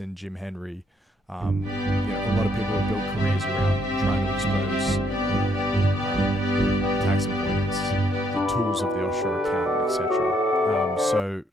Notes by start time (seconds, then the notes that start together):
1.44 G1 G2
1.65 B3 G4 D5
1.87 G1 G2
2.08 B3 G4 D5
2.30 G1 G2
2.52 B3 G4 D5
2.73 G1 G2
2.94 B3 G4 D5
3.17 G1 G2 C4 G4 E5
3.38 C4 G4 E5
3.60 G1 G2
3.82 C4 G4 E5
4.03 G1 G2
4.24 C4 G4 E5
4.46 G1 G2
4.67 C4 G4 E5
4.89 G1 G2
5.09 B3 G4 D5
5.32 G1 G2
5.53 B3 G4 D5
5.75 G1 G2
5.96 B3 G4 D5
6.17 G1 G2
6.39 B3 G4 D5
6.60 G1 G2
6.81 B3 G4 D5
7.03 G1 G2
7.25 B3 G4 D5
7.47 G1 G2
7.67 B3 G4 D5
7.90 G1 G2
8.12 B3 G4 D5
8.34 G2 D4 D5 B5
8.56 E4
8.78 B2 B4 G5
9.00 F#4
9.21 D3 G4 B4
9.44 A4
9.65 B2 D5 F#5
9.88 G4 E5
10.09 A2 F#4 D5
10.32 A4
10.52 C3
10.74 D5
10.96 D3 C5 D5 F#5
11.16 A5